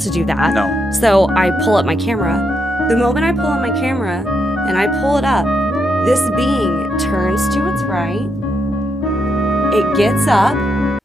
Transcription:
0.00 0.68 D#4 medium
0.08 0.34 C#2 medium
0.08 0.39 C#4 medium
0.39 1.29 C#4 medium
0.39 0.95 G#5 medium
0.68 1.59 C#2 medium
0.68 1.58 D#4 medium
1.28 2.19 C#4 medium
1.28 1.85 F#5 medium
1.58 2.09 F#2 medium
1.58 2.79 D#4 medium
2.18 2.44 C#2 medium
2.18 2.48 C#4 medium
2.18 2.50 F5 medium
2.49 3.38 C#4 medium
2.49 3.08 F#5 loud
2.78 3.68 C#2 medium
2.78 3.67 D#4 medium
3.38 4.26 C#4 medium
3.38 3.93 F5 medium
3.67 4.16 F#2 medium
3.67 4.85 D#4 medium
4.26 4.51 C#2 medium
4.26 4.56 C#4 medium
4.26 4.53 D#5 medium
4.56 5.45 C#4 medium
4.56 5.11 F#5 medium
4.85 5.76 C#2 medium
4.85 5.74 D#4 medium
5.44 6.33 C#4 medium
5.44 5.71 D#5 medium
5.72 6.24 F#2 medium
5.72 6.92 D#4 medium
5.72 6.28 D#5 medium
6.31 6.58 C#2 medium
6.31 6.62 C#4 medium
6.31 6.87 D#5 medium
6.63 7.52 C#4 medium
6.90 7.83 C#2 medium
6.90 9.02 D#4 medium
6.90 8.37 C#5 medium
7.52 7.82 C#4 medium
7.81 8.33 G#1 medium
7.81 8.42 C#4 medium
8.42 8.68 C#2 medium
8.42 8.72 C#4 medium
8.72 9.63 C#4 medium
9.02 9.78 C#2 medium
9.02 10.99 C#3 medium
9.02 10.99 B3 medium
9.02 10.99 D#4 medium
9.02 10.99 F#4 medium
9.02 9.94 D#5 medium
9.63 9.92 C#4 medium
9.92 10.43 G#1 medium
9.92 10.52 C#4 medium
9.92 10.52 C#5 medium
10.51 10.99 C#2 medium
10.51 10.82 C#4 medium
10.51 10.99 B4 medium
10.83 10.99 C#4 medium

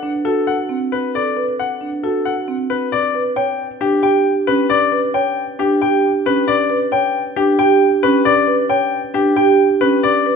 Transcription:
0.03 0.32 D4 medium
0.25 0.54 F#4 medium
0.25 0.54 A4 medium
0.47 0.76 F#5 medium
0.69 0.99 C4 medium
0.92 1.21 B4 medium
1.14 1.43 A4 medium
1.14 1.44 D5 medium
1.37 1.65 B4 medium
1.59 1.88 F#5 medium
1.81 2.10 D4 soft
2.03 2.32 F#4 medium
2.03 2.32 A4 soft
2.25 2.54 F#5 medium
2.48 2.77 C4 medium
2.70 2.99 B4 medium
2.92 3.21 D5 medium
3.15 3.43 B4 medium
3.36 3.65 C#5 medium
3.36 3.65 G5 medium
3.81 4.10 D4 medium
3.81 4.10 G4 medium
4.03 4.32 G4 medium
4.03 4.32 G5 medium
4.47 4.77 C#4 medium
4.47 4.76 B4 medium
4.70 4.99 D5 medium
4.92 5.21 B4 medium
5.14 5.43 C#5 medium
5.14 5.43 G5 medium
5.59 5.88 D4 medium
5.59 5.88 G4 medium
5.81 6.10 G4 medium
5.81 6.10 G5 medium
6.26 6.54 C#4 medium
6.26 6.55 B4 medium
6.48 6.77 D5 medium
6.70 6.99 B4 medium
6.92 7.21 C#5 medium
6.92 7.21 G5 medium
7.36 7.65 D4 medium
7.36 7.65 G4 medium
7.59 7.88 G4 medium
7.59 7.88 G5 medium
8.03 8.32 C#4 medium
8.03 8.32 B4 medium
8.25 8.54 D5 medium
8.47 8.76 B4 medium
8.70 8.99 C#5 medium
8.70 8.99 G5 medium
9.14 9.43 D4 medium
9.14 9.43 G4 medium
9.36 9.65 G4 medium
9.36 9.65 G5 medium
9.81 10.10 C#4 medium
9.81 10.10 B4 medium
10.03 10.32 D5 medium
10.26 10.36 B4 medium

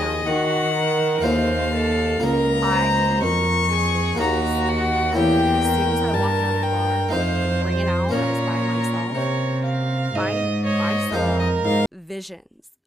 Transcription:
0.00 0.23 D#2 medium
0.00 1.19 C4 soft
0.00 0.27 G#4 medium
0.00 1.19 C5 soft
0.00 0.28 D#5 medium
0.26 1.22 D#3 medium
0.26 1.20 D#3 medium
0.26 0.73 F#4 medium
0.26 1.25 F#5 medium
0.74 1.26 A#4 medium
1.21 2.21 D#2 medium
1.21 2.19 A3 soft
1.21 2.19 F4 soft
1.21 2.20 C5 soft
1.21 1.73 C5 medium
1.21 2.25 F5 medium
1.25 2.20 D#2 medium
1.74 2.22 A4 medium
2.20 3.23 C#2 medium
2.20 4.14 A#3 soft
2.20 4.14 F4 soft
2.20 4.15 A#4 soft
2.20 2.72 A#4 medium
2.20 3.22 A#5 medium
2.24 3.18 C#2 medium
2.72 3.25 C5 medium
3.22 4.18 F2 medium
3.22 4.16 F2 medium
3.22 3.70 A#4 medium
3.22 4.18 C#6 loud
3.71 4.22 G#4 medium
4.15 5.17 D#2 medium
4.15 5.11 A#3 soft
4.15 5.12 F#4 soft
4.15 5.13 A#4 soft
4.19 5.13 D#2 soft
4.19 5.16 F#4 medium
4.19 4.70 A#5 medium
4.69 5.16 F#5 medium
5.12 6.16 E2 medium
5.12 7.07 A#3 soft
5.12 7.07 E4 soft
5.12 7.08 C#5 soft
5.16 6.11 E2 medium
5.16 5.64 G4 medium
5.16 6.16 G5 medium
5.65 7.14 A#4 medium
6.14 7.12 G2 medium
6.14 7.09 G2 soft
6.14 6.64 A5 medium
6.63 7.11 G5 medium
7.09 8.08 A3 soft
7.09 8.09 D#4 soft
7.09 8.10 C5 soft
7.09 8.13 C5 medium
7.09 7.62 F5 medium
7.13 8.11 F2 medium
7.13 8.09 F2 soft
7.61 8.12 C5 medium
8.09 11.09 A#3 soft
8.09 11.10 C#4 soft
8.09 10.14 A#4 medium
8.09 11.11 A#4 soft
8.13 9.13 A#2 medium
8.13 9.11 A#2 soft
8.13 9.03 C#5 medium
9.14 10.13 C3 medium
9.14 10.12 C3 soft
9.14 9.61 C#5 medium
9.65 10.17 F5 medium
10.15 11.13 G#2 medium
10.15 11.11 G#2 soft
10.15 10.65 D#5 medium
10.64 11.14 C#5 medium
10.64 11.16 D#5 medium
11.11 11.61 F2 medium
11.11 11.86 G#3 medium
11.11 11.86 F4 soft
11.11 11.86 A#4 medium
11.11 11.86 C5 medium
11.15 11.61 F2 medium
11.15 11.39 F5 medium
11.39 11.47 D#5 medium
11.64 11.86 G#2 medium
11.64 11.86 F5 medium

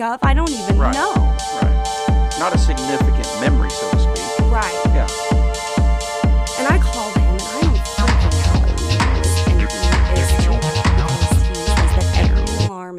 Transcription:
0.24 7.62 A4 medium
0.24 kick loud
0.45 7.62 D5 medium
0.45 open hi-hat loud
0.55 4.26 G5 medium
0.70 kick loud
0.82 12.69 C6 medium
0.93 open hi-hat loud
1.16 kick loud
1.39 open hi-hat medium
1.62 kick loud
1.85 open hi-hat loud
1.98 open hi-hat medium
2.08 kick loud
2.31 open hi-hat loud
2.54 kick loud
2.77 open hi-hat loud
3.00 kick loud
3.24 open hi-hat loud
3.47 kick loud
3.70 open hi-hat loud
3.93 kick loud
4.12 8.87 F5 medium
4.16 open hi-hat loud
4.39 kick loud
4.62 open hi-hat loud
4.85 kick loud
5.08 open hi-hat loud
5.31 kick loud
5.54 open hi-hat loud
5.67 open hi-hat medium
5.78 kick loud
6.01 open hi-hat loud
6.24 kick loud
6.47 open hi-hat loud
6.70 kick loud
6.93 open hi-hat loud
7.16 kick loud
7.39 open hi-hat loud
7.62 7.73 F2 loud
7.62 7.69 F2 loud
7.62 12.69 A#4 medium
7.62 kick loud
7.62 shekere medium
7.74 12.69 D#5 medium
7.74 12.69 G#5 medium
7.74 shekere soft
7.85 open hi-hat loud
7.98 8.29 C2 loud
7.98 8.04 G#3 medium
7.98 shekere medium
8.08 8.15 G2 medium
8.08 kick loud
8.08 clap loud
8.08 shekere medium
8.20 8.27 F2 loud
8.20 shekere soft
8.31 8.42 F2 loud
8.31 open hi-hat loud
8.44 8.53 C2 loud
8.44 8.56 F2 medium
8.44 shekere medium
8.54 8.79 F1 loud
8.54 kick loud
8.54 shekere medium
8.67 shekere soft
8.78 8.92 F2 medium
8.78 open hi-hat loud
8.90 8.99 G#2 medium
8.90 8.96 G#3 medium
8.90 shekere medium
9.01 9.15 F2 medium
9.01 kick loud
9.01 clap loud
9.01 shekere medium
9.13 9.25 D#2 loud
9.13 shekere soft
9.24 9.44 F2 medium
9.24 9.28 F3 medium
9.24 open hi-hat loud
9.36 open hi-hat medium
9.36 shekere medium
9.47 9.57 F2 loud
9.47 kick loud
9.47 shekere medium
9.59 9.65 G#2 medium
9.59 shekere soft
9.70 open hi-hat loud
9.82 10.13 C2 loud
9.82 shekere medium
9.93 10.03 F2 medium
9.93 kick loud
9.93 clap loud
9.93 shekere medium
10.05 shekere soft
10.16 10.27 F2 loud
10.16 10.23 C3 medium
10.16 open hi-hat loud
10.28 10.37 C2 loud
10.28 10.34 D#2 medium
10.28 shekere medium
10.39 10.53 F3 loud
10.39 kick loud
10.39 shekere medium
10.52 10.57 D#2 medium
10.52 shekere soft
10.62 10.69 D#3 loud
10.62 open hi-hat medium
10.75 10.81 G#2 medium
10.75 shekere medium
10.85 10.99 F2 medium
10.85 kick loud
10.85 clap loud
10.85 shekere medium
10.98 11.07 F3 medium
10.98 shekere soft
11.08 11.15 C3 medium
11.08 open hi-hat medium
11.21 11.24 F2 loud
11.21 shekere medium
11.31 11.42 F2 loud
11.31 11.38 F2 loud
11.31 kick loud
11.31 shekere medium
11.44 shekere soft
11.55 open hi-hat loud
11.66 11.98 C2 loud
11.66 11.73 G#3 medium
11.66 shekere medium
11.77 11.84 G2 medium
11.77 kick loud
11.77 clap loud
11.77 shekere medium
11.90 11.96 F2 loud
11.90 shekere soft
12.01 12.11 F2 loud
12.01 open hi-hat loud
12.13 12.22 C2 loud
12.13 12.25 F2 medium
12.13 shekere medium
12.24 12.48 F1 loud
12.24 kick loud
12.24 shekere medium
12.36 shekere soft
12.47 12.61 F2 medium
12.47 open hi-hat loud
12.59 12.68 G#2 loud
12.59 12.65 G#3 medium
12.59 shekere medium

